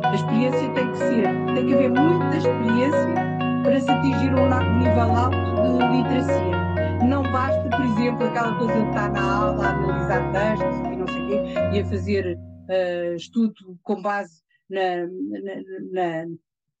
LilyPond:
<<
  \new Staff \with { instrumentName = "Marimba" } { \time 4/4 \key fis \major \tempo 4 = 125 fis''8 r8 b'8 r8 cis''8 fis''8 r8 cis''8 | fis''8 r8 b'8 r8 cis''8 fis''8 r8 cis''8 | fis''8 r8 cis''8 r8 dis''8 fis''8 r8 dis''8 | fis''8 r8 cis''8 r8 dis''8 fis''8 r8 dis''8 |
eis''8 r8 b'8 r8 cis''8 eis''8 r8 cis''8 | eis''8 r8 b'8 r8 cis''8 eis''8 r8 cis''8 | dis''8 r2. r8 | }
  \new Staff \with { instrumentName = "Clean electric guitar" } { \time 4/4 \key fis \major b'8 cis'8 dis'8 b'8 dis'8 fis'8 cis''8 r8 | b'8 cis'8 dis'8 b'8 dis'8 fis'8 cis''8 r8 | ais'8 cis'8 dis'8 ais'8 dis'8 r8 cis''8 r8 | ais'8 cis'8 dis'8 ais'8 dis'8 r8 cis''8 r8 |
b'8 cis'8 dis'8 b'8 dis'8 r8 cis''8 r8 | b'8 cis'8 dis'8 b'8 dis'8 r8 cis''8 r8 | eis'8 r2. r8 | }
  \new Staff \with { instrumentName = "Alto flute" } { \time 4/4 \key fis \major fis'1~ | fis'2.~ fis'8 r8 | eis'1~ | eis'2.~ eis'8 r8 |
eis'1~ | eis'2.~ eis'8 r8 | r1 | }
  \new Staff \with { instrumentName = "Marimba" } { \clef bass \time 4/4 \key fis \major dis8 cis'8 r8 fis8 b8 dis8 b8 fis8 | dis8 cis'8 r8 fis8 b8 dis8 b8 fis8 | dis8 cis'8 r8 eis8 ais8 r8 ais8 eis8 | dis8 cis'8 r8 eis8 ais8 r8 ais8 eis8 |
dis8 cis'8 r8 eis8 b8 r8 b8 eis8 | dis8 cis'8 r8 eis8 b8 r8 b8 eis8 | eis8 r2. r8 | }
  \new Staff \with { instrumentName = "Double bass section" } { \clef bass \time 4/4 \key fis \major gis,1~ | gis,1 | fis,1~ | fis,1 |
cis,1~ | cis,1 | fis,8 r2. r8 | }
>>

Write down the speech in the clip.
A experiência tem que ser, tem que haver muita experiência para se atingir um, um nível alto de literacia. Não basta, por exemplo, aquela coisa de estar na aula a analisar textos e não sei o quê, e a fazer uh, estudo com base na, na, na,